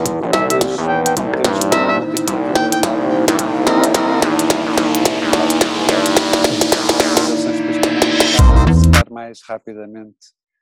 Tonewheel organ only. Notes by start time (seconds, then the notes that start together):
1.72 C4 D#4 E4 A#4
3.66 C4 D#4 E4 A#4
3.95 C4 D#4 E4 A#4
8.39 C4 D#4 E4 A#4